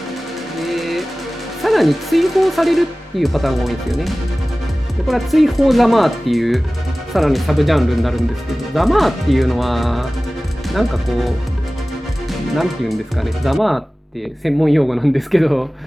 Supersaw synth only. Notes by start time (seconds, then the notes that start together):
Already playing: C4 F4 A#4 D5 F#5
0.37 C4 F4 A#4 D5 F#5
0.79 C4 F4 A#4 D5 F#5
1.20 C4 F4 A#4 D5 F#5
1.61 C4 F4 A#4 D5 G5
1.81 C4 F4 A#4 D5 G5
2.02 C4 F4 A#4 D5 G5
2.22 C4 F4 A#4 D5 G5
2.43 C4 F4 A#4 D5 G5
2.64 C4 F4 A#4 D5 G5
3.25 C4 F4 A#4 D5 G5
4.69 C4 F4 A#4 D5 A#5
4.90 C4 F4 A#4 D5 C6
6.03 C4 F4 A#4 D5 C6
6.54 C4 F#4 A#4 D#5 F#5
7.98 C4 F#4 A#4 D#5 A#5
8.18 C4 G4 A#4 D#5 A#5
9.32 C4 G4 A#4 D#5 A#5
9.83 C4 F4 A#4 D5 G5
11.27 C4 F4 A#4 D5 A#5
11.47 C4 F4 A#4 D5 C6
12.60 C4 F4 A#4 D5 C6
13.11 C4 F#4 A#4 D#5 F#5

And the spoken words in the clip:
で、さらに追放されるっていうパターンが多いんですよね。で、これは追放ザマーっていう、さらにサブジャンルになるんですけど、ザマーっていうのは、なんかこう、何て言うんですかね、ざまあって専門用語なんですけど、